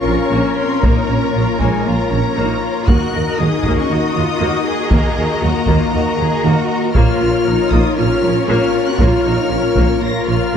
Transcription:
Already playing: pipe organ A#3 F4 A#4 C#5, french horn section C#4, cello section F4, viola section A#4, violin section A#4 C#5 C#6, impact
0.05 double bass section A#1, tuba A#1, viola section F3
0.32 double bass section A#1, tuba A#1, viola section A#3, cello section C#4
0.57 french horn section C4, violin section C6
0.83 double bass section A#1, tuba A#1, viola section A#3, french horn section A#3, cello section D#4, violin section A#5, taiko
1.08 double bass section A#1, tuba A#1, viola section A#3, cello section C#4
1.34 double bass section A#1, tuba A#1, viola section F3, cello section F4
1.59 double bass section A#1, tuba A#1, french horn section G#3, viola section A#3, cello section D#4, violin section G#5, taiko
1.85 tuba A#1, double bass section A#1, french horn section A#3, viola section A#3, cello section F4, violin section A#5
2.11 tuba A#1, double bass section A#1, viola section F3, cello section C#4
2.36 tuba A#1, double bass section A#1, viola section A#3, cello section D#4
2.63 cello section F4
2.87 tuba D#2, double bass section D#2, pipe organ A#3 F#4 A#4 D#5, viola section A#3 F#4, french horn section F#4, cello section F#4, violin section A#4 D#5 F#6, taiko
3.13 tuba D#2, double bass section D#2, viola section A#3, cello section A#4
3.38 tuba D#2, double bass section D#2, viola section F#3, french horn section D#4, cello section G#4, violin section D#6
3.64 tuba D#2, double bass section D#2, viola section A#3, taiko
3.77 french horn section C#4, violin section C#6
3.88 tuba D#2, double bass section D#2, viola section A#3, french horn section D#4, cello section F#4, violin section D#6
4.14 tuba D#2, double bass section D#2, viola section F#3, cello section F4
4.40 tuba D#2, double bass section D#2, viola section A#3, cello section F#4
4.67 cello section G#4
4.90 tuba D#2, double bass section D#2, french horn section A#3, viola section A#3, violin section A#5, taiko
5.16 double bass section D#2, tuba D#2, viola section A#3
5.42 tuba D#2, double bass section D#2, viola section F#3, cello section F#4
5.67 tuba D#2, double bass section D#2, viola section A#3, cello section F4, taiko
5.93 tuba D#2, double bass section D#2, viola section A#3, cello section F#4
6.17 tuba D#2, double bass section D#2, viola section F#3, cello section G#4
6.43 tuba D#2, double bass section D#2, viola section A#3, cello section F#4
6.94 tuba A#1, double bass section A#1, pipe organ A#3 F4 A#4 C#5, viola section A#3 F4, cello section F4, french horn section F4, violin section A#4 C#5 F6, taiko
7.20 tuba A#1, double bass section A#1, viola section A#3
7.45 tuba A#1, double bass section A#1, viola section F3, cello section D#4
7.70 tuba A#1, double bass section A#1, viola section A#3, french horn section D#4, cello section F4, violin section D#6, taiko
7.97 tuba A#1, double bass section A#1, viola section A#3, cello section C#4, french horn section F4, violin section F6
8.22 tuba A#1, double bass section A#1, viola section F3
8.47 tuba A#1, double bass section A#1, viola section A#3, french horn section F4, violin section F6
8.87 french horn section F#4, violin section F#6
8.98 tuba A#1, double bass section A#1, viola section A#3, cello section F4, french horn section F4, violin section F6, taiko
9.24 tuba A#1, double bass section A#1, viola section A#3, cello section D#4
9.50 double bass section A#1, tuba A#1, viola section F3, cello section C#4
9.75 double bass section A#1, tuba A#1, viola section A#3, taiko
10.01 tuba A#1, double bass section A#1, viola section A#3, cello section F4, french horn section A#4, violin section A#6
10.26 tuba A#1, double bass section A#1, viola section F3, french horn section F4, violin section F6
10.53 viola section A#3

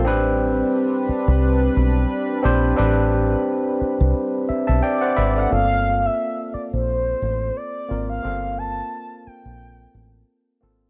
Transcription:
Already playing: analog synth pad C4
0.05 fingered electric bass A1, analog synth pad G3 D4 B4, tine electric piano C4 D4 G4 B4
1.09 muted fingered electric bass stroke
1.28 fingered electric bass C2
1.77 fingered electric bass B1
2.43 fingered electric bass A#1, tine electric piano C4 D4 G4 C5
2.76 fingered electric bass A1, tine electric piano C4 D4 G4 B4
3.81 muted fingered electric bass stroke
4.01 fingered electric bass C2
4.49 tine electric piano E5, muted fingered electric bass stroke
4.67 fingered electric bass B1, tine electric piano E5 A5
4.83 tine electric piano D5 G5, soft synth lead D5
5.01 tine electric piano C5 F#5
5.16 fingered electric bass G#1, tine electric piano B4 E5 B5
5.36 tine electric piano A4 D5, soft synth lead F#5
5.49 fingered electric bass G1, tine electric piano A#3 C4 F4 A4, soft synth lead F5
6.06 soft synth lead E5
6.54 soft synth lead D5, muted fingered electric bass stroke
6.73 fingered electric bass A#1, soft synth lead C5
7.22 fingered electric bass A1
7.57 soft synth lead D5
7.89 fingered electric bass G#1, tine electric piano A#3 C4 F4 A#4
8.10 soft synth lead F5
8.22 fingered electric bass G1, tine electric piano A#3 C4 F4 A4
8.58 soft synth lead A5
9.27 soft synth lead G5, muted fingered electric bass stroke
9.45 fingered electric bass A#1
9.95 fingered electric bass A1
10.60 fingered electric bass G#1, tine electric piano A#3 C4 F4 A4

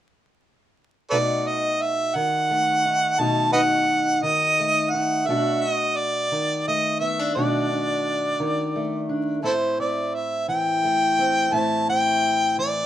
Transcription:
1.10 steel-string acoustic guitar B2 A3 D#4 F#4, harmonica A4 B4 D5
1.47 harmonica D#5
1.82 harmonica E5
2.15 steel-string acoustic guitar D#3, harmonica F#5
2.51 steel-string acoustic guitar A3
2.85 steel-string acoustic guitar D#4
3.19 steel-string acoustic guitar B2 A3 D#4 F#4, harmonica A5
3.53 steel-string acoustic guitar D#4, harmonica B4 D#5 F#5
4.22 steel-string acoustic guitar D#3, harmonica D#5
4.60 steel-string acoustic guitar A3
4.90 harmonica F#5
4.94 steel-string acoustic guitar D#4
5.26 steel-string acoustic guitar B2 A3 D4 F#4, harmonica E5
5.61 harmonica D#5
5.96 harmonica D5
6.32 steel-string acoustic guitar D#3
6.68 steel-string acoustic guitar A3, harmonica D#5
7.00 steel-string acoustic guitar B3, harmonica E5
7.19 steel-string acoustic guitar D4
7.35 steel-string acoustic guitar B2 A3 D4 F#4, harmonica D5
7.72 steel-string acoustic guitar D4
8.40 steel-string acoustic guitar D#3
8.76 steel-string acoustic guitar A3
9.09 steel-string acoustic guitar D4
9.43 steel-string acoustic guitar A2 A3 C4 E4, harmonica E4 A4 C5
9.79 steel-string acoustic guitar C4, harmonica D5
10.14 harmonica E5
10.48 steel-string acoustic guitar E3, harmonica G5
10.85 steel-string acoustic guitar A3
11.19 steel-string acoustic guitar C4
11.52 steel-string acoustic guitar A2 A3 C4 E4, harmonica A5
11.89 steel-string acoustic guitar C4, harmonica G5
12.58 steel-string acoustic guitar E3, harmonica D5

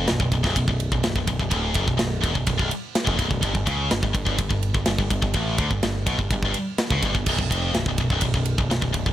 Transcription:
0.08 picked electric bass B0, distorted electric guitar B1, snare, ride
0.20 picked electric bass B0, distorted electric guitar B1, kick
0.32 picked electric bass B0, distorted electric guitar B1, kick, ride
0.43 picked electric bass B0, distorted electric guitar B1, kick, snare
0.56 picked electric bass B0, distorted electric guitar B1, kick, ride
0.68 picked electric bass B0, distorted electric guitar B1, kick
0.80 ride
0.92 picked electric bass B0, distorted electric guitar B1, kick
1.04 picked electric bass B0, distorted electric guitar B1, snare, ride
1.16 picked electric bass B0, distorted electric guitar B1, kick
1.27 picked electric bass B0, distorted electric guitar B1, kick, ride
1.39 picked electric bass B0, distorted electric guitar B1, kick
1.50 picked electric bass D1, distorted electric guitar D2, kick, ride
1.74 picked electric bass F#1, distorted electric guitar F#2, kick, ride
1.87 picked electric bass B0, distorted electric guitar B1, kick
1.97 distorted electric guitar B1, snare, ride
2.02 picked electric bass B0
2.21 picked electric bass E1, distorted electric guitar E2, kick, ride
2.35 picked electric bass B0, distorted electric guitar B1, kick
2.47 picked electric bass B0, distorted electric guitar B1, kick, ride
2.58 picked electric bass B0, distorted electric guitar B1, kick
2.71 ride
2.95 snare, ride
3.05 picked electric bass F1, distorted electric guitar F2, kick
3.17 picked electric bass B0, distorted electric guitar B1, kick, ride
3.29 picked electric bass B0, distorted electric guitar B1, kick
3.42 picked electric bass G1, distorted electric guitar G2, kick, ride
3.54 picked electric bass G1, distorted electric guitar G2, kick
3.66 picked electric bass C#2, distorted electric guitar C#3, kick, ride
3.91 picked electric bass G1, distorted electric guitar G2, snare, ride
4.03 picked electric bass G1, distorted electric guitar G2, kick
4.13 picked electric bass G1, distorted electric guitar G2, kick, ride
4.25 picked electric bass G1, distorted electric guitar G2, kick
4.38 picked electric bass G1, distorted electric guitar G2, kick, ride
4.49 picked electric bass G1, distorted electric guitar G2, kick
4.63 ride
4.74 picked electric bass G1, distorted electric guitar G2, kick
4.86 picked electric bass G1, distorted electric guitar G2, snare, ride
4.98 picked electric bass G1, distorted electric guitar G2, kick
5.10 picked electric bass G1, distorted electric guitar G2, kick, ride
5.22 picked electric bass G1, distorted electric guitar G2, kick
5.34 picked electric bass A1, distorted electric guitar A2, kick, ride
5.58 picked electric bass D2, distorted electric guitar D3, kick, ride
5.71 picked electric bass G1, distorted electric guitar G2, kick
5.83 picked electric bass G1, distorted electric guitar G2, snare, ride
6.07 picked electric bass B1, distorted electric guitar B2, kick, ride
6.19 picked electric bass G1, distorted electric guitar G2, kick
6.30 picked electric bass G1, distorted electric guitar G2, kick, ride
6.43 picked electric bass G1, distorted electric guitar G2, kick
6.54 ride
6.78 snare, ride
6.90 picked electric bass C#2, distorted electric guitar C#3, kick
7.03 picked electric bass G1, distorted electric guitar G2, kick, ride
7.15 picked electric bass G1, distorted electric guitar G2, kick
7.26 picked electric bass B0, distorted electric guitar B1, kick, crash
7.39 picked electric bass B0, distorted electric guitar B1, kick
7.51 picked electric bass F1, distorted electric guitar F2, kick, ride
7.74 picked electric bass B0, distorted electric guitar B1, snare, ride
7.86 picked electric bass B0, distorted electric guitar B1, kick
7.98 picked electric bass B0, distorted electric guitar B1, kick, ride
8.10 picked electric bass B0, distorted electric guitar B1, kick
8.21 picked electric bass B0, distorted electric guitar B1, kick, ride
8.34 picked electric bass B0, distorted electric guitar B1, kick
8.45 ride
8.58 picked electric bass B0, distorted electric guitar B1, kick
8.70 picked electric bass B0, distorted electric guitar B1, snare, ride
8.81 picked electric bass B0, distorted electric guitar B1, kick
8.93 picked electric bass B0, distorted electric guitar B1, kick, ride
9.06 picked electric bass B0, distorted electric guitar B1, kick

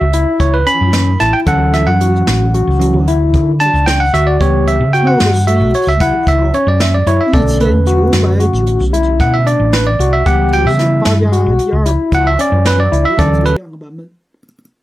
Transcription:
Already playing: tine electric piano E5
0.01 fingered electric bass C#2
0.13 tine electric piano E4, closed hi-hat
0.40 fingered electric bass C#2, tine electric piano C#5, kick, closed hi-hat
0.54 tine electric piano B4
0.66 tine electric piano C#4 B5, closed hi-hat
0.81 fingered electric bass F#2
0.93 snare, closed hi-hat
1.20 fingered electric bass A1, tine electric piano E4 A5, snare, closed hi-hat
1.33 tine electric piano G5
1.46 fingered electric bass D2, tine electric piano E3 F#3 C#4 A4 F#5, kick, closed hi-hat
1.74 tine electric piano E5, snare, closed hi-hat
1.87 fingered electric bass F#2, tine electric piano F#5
2.01 tine electric piano F#4, closed hi-hat
2.27 fingered electric bass A1, snare, closed hi-hat
2.54 tine electric piano F#4, closed hi-hat
2.67 fingered electric bass C#2
2.79 tine electric piano E3 F#3 C#4, closed hi-hat
2.94 fingered electric bass D2
3.08 tine electric piano E4, closed hi-hat
3.34 fingered electric bass D3, kick, closed hi-hat
3.60 tine electric piano D4 A5, closed hi-hat
3.74 fingered electric bass C#2
3.86 tine electric piano G5, snare, closed hi-hat
4.00 tine electric piano F#5
4.13 fingered electric bass D2, tine electric piano F#4 E5, snare, closed hi-hat
4.27 tine electric piano D5
4.40 fingered electric bass C#2, tine electric piano E3 G3 B3 G4 C#5, kick, closed hi-hat
4.68 tine electric piano E5, closed hi-hat
4.81 fingered electric bass C#3
4.93 tine electric piano F#4 G5, closed hi-hat
5.07 tine electric piano F#5
5.20 fingered electric bass G2, snare, closed hi-hat
5.47 tine electric piano F#4 E5, closed hi-hat
5.60 fingered electric bass B1
5.74 tine electric piano C#5, closed hi-hat
5.87 fingered electric bass C#2, tine electric piano E5
6.00 tine electric piano E4 F#5, kick, closed hi-hat
6.27 fingered electric bass C#2, tine electric piano E5, kick, closed hi-hat
6.54 tine electric piano C#4 C#5, closed hi-hat
6.67 fingered electric bass F#2, tine electric piano D5
6.80 tine electric piano E5, snare, closed hi-hat
6.94 tine electric piano D5
7.07 fingered electric bass F#2, tine electric piano E4 C#5, closed hi-hat
7.21 tine electric piano E5
7.33 fingered electric bass B1, tine electric piano D3 A3 C#4 A4 D5, kick, closed hi-hat
7.60 tine electric piano B4, closed hi-hat
7.73 fingered electric bass E2
7.87 tine electric piano F#4, closed hi-hat
8.13 fingered electric bass F#2, snare, closed hi-hat
8.40 tine electric piano F#4, closed hi-hat
8.53 fingered electric bass A1
8.67 closed hi-hat
8.80 fingered electric bass B1
8.93 tine electric piano E4, closed hi-hat
9.20 fingered electric bass B2, tine electric piano F#5, kick, snare, closed hi-hat
9.34 tine electric piano E5
9.46 tine electric piano D4 D5, closed hi-hat
9.60 fingered electric bass A1
9.73 tine electric piano B4, snare, closed hi-hat
9.87 tine electric piano D5
9.99 fingered electric bass C2, tine electric piano F#4, closed hi-hat
10.13 tine electric piano E5
10.26 fingered electric bass C#2, tine electric piano E3 G3 B3 G4 F#5, kick, closed hi-hat
10.53 tine electric piano G5, closed hi-hat
10.65 fingered electric bass C#3, tine electric piano E5
10.79 tine electric piano E4, snare, closed hi-hat
11.05 fingered electric bass G2, snare, closed hi-hat
11.32 tine electric piano F#4, closed hi-hat
11.46 fingered electric bass B1
11.59 closed hi-hat
11.73 fingered electric bass C#2
11.86 tine electric piano E4, closed hi-hat
12.12 fingered electric bass C#2, tine electric piano F#5, kick, closed hi-hat
12.27 tine electric piano E5
12.39 tine electric piano C#4 D5, closed hi-hat
12.52 fingered electric bass F#2
12.66 tine electric piano B4, snare, closed hi-hat
12.80 tine electric piano D5
12.92 fingered electric bass C#2, tine electric piano E4, closed hi-hat
13.05 tine electric piano E5
13.17 fingered electric bass D2, tine electric piano E3 F#3 C#4 A4 D5, kick, closed hi-hat
13.46 tine electric piano B4, closed hi-hat

